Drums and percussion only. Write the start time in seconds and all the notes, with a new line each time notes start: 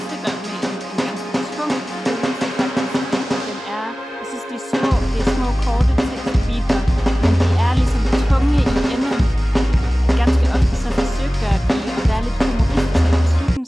0.01 closed hi-hat
0.09 closed hi-hat, open hi-hat
0.27 snare, closed hi-hat, open hi-hat
0.44 closed hi-hat, open hi-hat
0.55 snare
0.62 snare, closed hi-hat, open hi-hat
0.73 closed hi-hat
0.81 closed hi-hat, open hi-hat
0.98 snare, closed hi-hat, open hi-hat
1.08 closed hi-hat
1.16 closed hi-hat, open hi-hat
1.34 snare, closed hi-hat, open hi-hat
1.52 closed hi-hat, open hi-hat
1.62 snare
1.70 snare, closed hi-hat, open hi-hat
1.80 snare
1.87 snare, closed hi-hat, open hi-hat
2.05 snare, closed hi-hat, open hi-hat
2.15 snare
2.23 snare, closed hi-hat, open hi-hat
2.41 snare, closed hi-hat, open hi-hat
2.51 snare
2.59 snare, closed hi-hat, open hi-hat
2.69 closed hi-hat
2.77 snare, closed hi-hat, open hi-hat
2.87 closed hi-hat
2.94 snare, closed hi-hat, open hi-hat
3.12 snare, closed hi-hat, open hi-hat
3.30 snare, closed hi-hat, open hi-hat
3.40 snare, open hi-hat
4.73 snare
4.83 snare
4.91 kick, open hi-hat
5.01 snare
5.08 open hi-hat
5.19 snare
5.27 snare, open hi-hat
5.44 open hi-hat
5.62 open hi-hat
5.81 kick, open hi-hat
5.98 snare, open hi-hat
6.08 snare
6.16 snare, open hi-hat
6.26 snare
6.34 kick, open hi-hat
6.43 closed hi-hat
6.53 open hi-hat
6.69 snare, open hi-hat
6.79 closed hi-hat
6.88 kick, open hi-hat
6.97 snare
7.06 snare, open hi-hat
7.23 snare, open hi-hat
7.33 snare
7.40 snare, open hi-hat
7.51 snare
7.59 open hi-hat
7.77 kick, open hi-hat
7.87 snare
7.95 open hi-hat
8.05 snare
8.12 snare, open hi-hat
8.30 kick, open hi-hat
8.40 snare
8.48 open hi-hat
8.58 kick, open hi-hat
8.66 snare, open hi-hat
8.76 snare, open hi-hat
8.84 snare, open hi-hat
8.93 snare
9.01 snare, open hi-hat
9.11 snare
9.19 kick, open hi-hat
9.30 closed hi-hat
9.38 open hi-hat
9.55 snare, open hi-hat
9.65 closed hi-hat
9.73 kick, open hi-hat
9.83 snare
9.91 open hi-hat
10.09 snare, open hi-hat
10.27 snare, open hi-hat
10.36 snare
10.44 snare, open hi-hat
10.54 snare
10.62 kick, open hi-hat
10.73 snare
10.80 open hi-hat
10.90 snare
10.98 snare, open hi-hat
11.15 open hi-hat
11.34 open hi-hat
11.51 kick, open hi-hat
11.70 snare, open hi-hat
11.80 snare
11.87 snare, open hi-hat
11.97 snare
12.05 kick, open hi-hat
12.15 closed hi-hat
12.23 open hi-hat
12.40 snare, open hi-hat
12.51 closed hi-hat
12.59 kick, open hi-hat
12.69 snare
12.77 snare, open hi-hat
12.94 snare, open hi-hat
13.05 snare
13.13 snare, open hi-hat
13.23 snare
13.31 open hi-hat
13.48 kick, open hi-hat